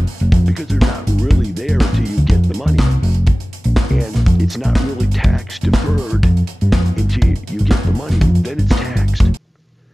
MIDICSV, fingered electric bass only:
0, 0, Header, 1, 2, 480
1, 0, Start_track
1, 0, Tempo, 493016
1, 1272, Time_signature, 4, 2, 24, 8
1, 9125, End_track
2, 0, Start_track
2, 0, Title_t, "Fingered electric bass"
2, 0, Program_c, 0, 33
2, 205, Note_on_c, 0, 29, 83
2, 283, Note_off_c, 0, 29, 0
2, 316, Note_on_c, 0, 41, 107
2, 485, Note_off_c, 0, 41, 0
2, 678, Note_on_c, 0, 31, 84
2, 758, Note_off_c, 0, 31, 0
2, 1041, Note_on_c, 0, 31, 74
2, 1208, Note_off_c, 0, 31, 0
2, 1273, Note_on_c, 0, 29, 98
2, 1363, Note_off_c, 0, 29, 0
2, 1640, Note_on_c, 0, 29, 76
2, 1720, Note_off_c, 0, 29, 0
2, 1876, Note_on_c, 0, 33, 76
2, 1957, Note_off_c, 0, 33, 0
2, 2118, Note_on_c, 0, 38, 83
2, 2198, Note_off_c, 0, 38, 0
2, 2234, Note_on_c, 0, 41, 99
2, 2404, Note_off_c, 0, 41, 0
2, 2588, Note_on_c, 0, 39, 88
2, 2672, Note_off_c, 0, 39, 0
2, 2709, Note_on_c, 0, 36, 77
2, 2880, Note_off_c, 0, 36, 0
2, 2944, Note_on_c, 0, 29, 100
2, 3208, Note_off_c, 0, 29, 0
2, 3557, Note_on_c, 0, 34, 79
2, 3638, Note_off_c, 0, 34, 0
2, 3802, Note_on_c, 0, 36, 82
2, 3882, Note_off_c, 0, 36, 0
2, 4044, Note_on_c, 0, 34, 76
2, 4123, Note_off_c, 0, 34, 0
2, 4155, Note_on_c, 0, 41, 93
2, 4325, Note_off_c, 0, 41, 0
2, 4527, Note_on_c, 0, 34, 94
2, 4605, Note_off_c, 0, 34, 0
2, 4872, Note_on_c, 0, 31, 86
2, 5043, Note_off_c, 0, 31, 0
2, 5105, Note_on_c, 0, 29, 101
2, 5198, Note_off_c, 0, 29, 0
2, 5482, Note_on_c, 0, 29, 91
2, 5562, Note_off_c, 0, 29, 0
2, 5723, Note_on_c, 0, 29, 80
2, 5803, Note_off_c, 0, 29, 0
2, 5963, Note_on_c, 0, 31, 86
2, 6043, Note_off_c, 0, 31, 0
2, 6069, Note_on_c, 0, 41, 103
2, 6241, Note_off_c, 0, 41, 0
2, 6444, Note_on_c, 0, 43, 78
2, 6544, Note_off_c, 0, 43, 0
2, 6544, Note_on_c, 0, 41, 79
2, 6718, Note_off_c, 0, 41, 0
2, 6792, Note_on_c, 0, 31, 89
2, 6963, Note_off_c, 0, 31, 0
2, 7030, Note_on_c, 0, 29, 100
2, 7122, Note_off_c, 0, 29, 0
2, 7403, Note_on_c, 0, 31, 86
2, 7483, Note_off_c, 0, 31, 0
2, 7638, Note_on_c, 0, 29, 83
2, 7719, Note_off_c, 0, 29, 0
2, 7882, Note_on_c, 0, 29, 78
2, 7997, Note_on_c, 0, 41, 93
2, 8012, Note_off_c, 0, 29, 0
2, 8167, Note_off_c, 0, 41, 0
2, 8358, Note_on_c, 0, 31, 86
2, 8439, Note_off_c, 0, 31, 0
2, 8718, Note_on_c, 0, 31, 87
2, 8887, Note_off_c, 0, 31, 0
2, 8962, Note_on_c, 0, 29, 114
2, 9050, Note_off_c, 0, 29, 0
2, 9125, End_track
0, 0, End_of_file